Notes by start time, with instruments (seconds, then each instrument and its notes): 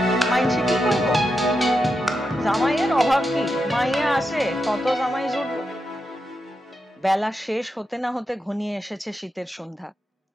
Already playing: 808-style bass B1, ambient pad B3 F#4 A4 D#5
0.21 finger snap, closed hi-hat
0.45 808-style bass B1, kick
0.68 closed hi-hat
0.91 808-style bass B1, kick, closed hi-hat
1.15 808-style bass C#2, ambient pad C#3 C#4 E4 B4, synth pluck G#5, kick, closed hi-hat
1.38 closed hi-hat
1.61 synth pluck F#5, closed hi-hat
1.84 808-style bass C#2, kick, closed hi-hat
2.08 finger snap
2.31 808-style bass C#2, kick
2.54 closed hi-hat
2.77 closed hi-hat
3.01 synth pluck E5, closed hi-hat
3.24 closed hi-hat
3.47 closed hi-hat
3.70 808-style bass C#2, synth pluck C#5, kick, closed hi-hat
3.94 synth pluck E5, finger snap
4.05 808-style bass B1
4.17 808-style bass C#2, kick
4.40 closed hi-hat
4.64 closed hi-hat
4.87 ambient pad F#3 C#4 A4, synth pluck F#5
5.33 synth pluck E5
6.73 ambient pad B3 F#4 D#5, synth pluck D#5
7.43 synth pluck C#5
7.66 synth pluck D#5